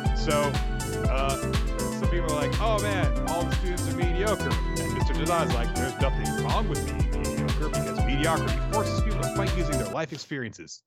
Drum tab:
HH |--o---o---o---o-|--o---o---o---o-|--o---o---o---o-|--o---o---o---o-|
SH |x-xxx-xxxxxxxxxx|x-xxxxxxxxxxxxxx|x-xxx-xxxxxxxxxx|x-xxx-xxxxxxxxxx|
CP |----x----x--x---|----x-------x---|----x----x--x---|----x-------x---|
BD |o---o---o---o---|o---o---o---o---|o---o---o---o---|o---o---o---o---|

HH |--o---o---o---o-|
SH |x-xxx-xxxxxxxxxx|
CP |----x----x--x---|
BD |o---o---o---o---|